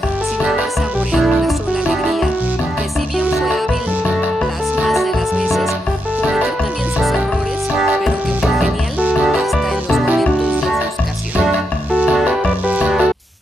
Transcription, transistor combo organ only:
X:1
M:4/4
L:1/8
Q:1/4=164
K:Glyd
V:1 name="Transistor combo organ"
G A2 B B G E2 | D F E E F2 z2 | D F2 A B A A2 | B A2 F A3 z |
G A2 B2 B A G- | G6 z2 | z [FA]2 [GB] [Bd] [GB] [DA] [EG] | [DF]2 z6 |
z [FA]2 [GB] [Bd] [GB]2 [FA] |]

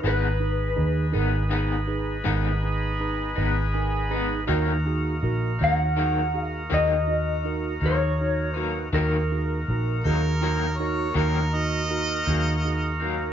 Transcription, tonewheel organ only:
X:1
M:12/8
L:1/8
Q:3/8=54
K:Ebm
V:1 name="Tonewheel organ"
[CEAc]12 | [B,EGB]12 | [B,EGB]12 |]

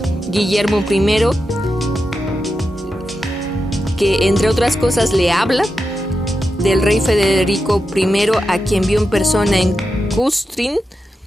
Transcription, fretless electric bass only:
X:1
M:4/4
L:1/16
Q:"Swing 16ths" 1/4=94
K:Abmix
V:1 name="Fretless electric bass" clef=bass
E,, z4 z E,, E,,2 A,, B,,,4- B,,, z | z6 G,,, G,,,2 G,,,2 G,,,3 G,,, G,,, | F,,, z4 z F,,, F,,,2 B,,, C,,4- C,, z | z6 A,,, A,,,2 A,,,2 A,,,3 A,,, A,,, |]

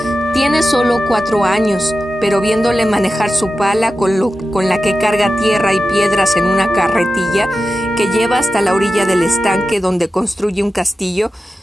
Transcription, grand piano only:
X:1
M:4/4
L:1/16
Q:1/4=51
K:Eb
V:1 name="Grand piano"
(3E,,2 [E,B,G]2 [E,B,G]2 (3[E,B,G]2 [E,B,G]2 [E,B,G]2 (3B,,2 [E,B,G]2 [E,B,G]2 (3[E,B,G]2 [E,B,G]2 [E,B,G]2 | [K:Bb] B,, D, F D B, F B, D, B,, B, F D B, F B, D, |]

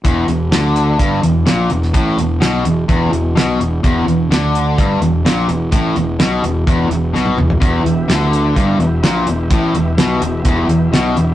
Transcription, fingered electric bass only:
X:1
M:4/4
L:1/8
Q:1/4=127
K:Em
V:1 name="Fingered electric bass" clef=bass
E,,, E,,, D,,2 G,,, E,,, ^A,,, E,,, | A,,, E,,, B,,, E,,, E,,, E,,, B,,, E,,, | E,,, E,,, D,,2 G,,, E,,, ^A,,, E,,, | A,,, E,,, B,,, E,,, E,,, E,,, B,,, E,,, |
E,,, E,,, D,,2 G,,, E,,, ^A,,, E,,, | A,,, E,,, B,,, E,,, E,,, E,,, B,,, E,,, |]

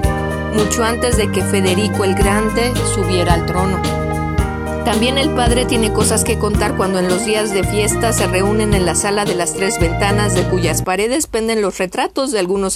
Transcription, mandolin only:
X:1
M:4/4
L:1/8
Q:1/4=110
K:Eb
V:1 name="Mandolin"
[G,g] e2 e2 g2 g | C e A e A a e a | G, e G e G b e b | G, E f B E f B E |
G, E f B E f B E |]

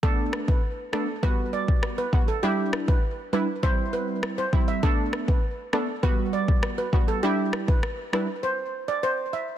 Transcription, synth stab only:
X:1
M:4/4
L:1/16
Q:1/4=100
K:Bphr
V:1 name="Synth stab"
[A,B,D]4 z2 [A,B,D] z [G,B,F]6 [G,B,F] z | [G,DE]4 z2 [G,DE] z [G,CE]6 [G,CE]2 | [A,B,D]4 z2 [A,B,D] z [G,B,F]6 [G,B,F]2 | [G,DE]4 z2 [G,DE] z8 z |]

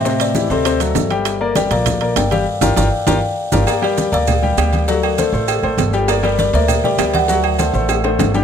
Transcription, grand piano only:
X:1
M:4/4
L:1/8
Q:1/4=199
K:Gm
V:1 name="Grand piano"
[C,Cc]2 [=E,=EG] [C,Cc] [C,Cc] [^F,^FA]2 [G,Gg]- | [G,Gg] [B,Bd] [G,Gg] [B,Bd]2 [B,Bd]2 [G,Gg] | z [FGB] [FGB] z [FGB] z2 [FGB] | [B,Bd] [G,Gg]2 [B,Bd]2 [G,Gg] [G,Gg]2 |
[^F,^F^f]2 [A,Ac] [A,Ac]2 [A,Ac]2 [G,Gg] | [B,Bd] [G,Gg]2 [B,Bd]2 [G,Gg] [G,Gg]2 | [^F,^F^f]2 [A,Ac] [A,Ac]2 [A,Ac]2 [G,Gg] |]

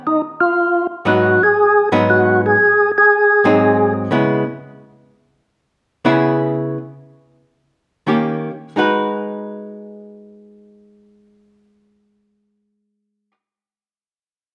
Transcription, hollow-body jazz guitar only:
X:1
M:4/4
L:1/8
Q:"Swing" 1/4=106
K:G#dor
V:1 name="Hollow-body jazz guitar"
z4 [G,,F,B,D] z2 [G,,F,B,D]- | [G,,F,B,D]2 z3 [G,,F,^B,D]3 | [K:G#m] [C,G,B,E] z6 [C,B,EG]- | [C,B,EG]2 z4 [D,A,C=G] z |
[G,DFB]8- | [G,DFB]8 |]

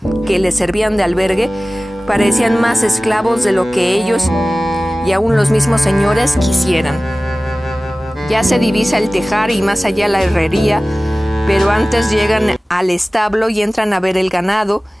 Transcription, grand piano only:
X:1
M:4/4
L:1/8
Q:"Swing" 1/4=57
K:G
V:1 name="Grand piano"
[E,A,DGB]4 [A,B,^DFB]4 | [F,B,EAd]4 [F,B,EAd]4 | [F,B,EAd]4 [DFBe]4 |]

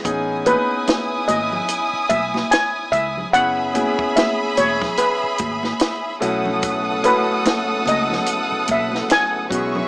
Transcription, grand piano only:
X:1
M:4/4
L:1/8
Q:"Swing 16ths" 1/4=73
K:Bmix
V:1 name="Grand piano"
[B,CDG] [B,CDB]3 z4 | [B,CEG] [B,CEG]3 z3 [A,CEF]- | [A,CEF] [A,CEF]3 z3 [F,G,B,CF] |]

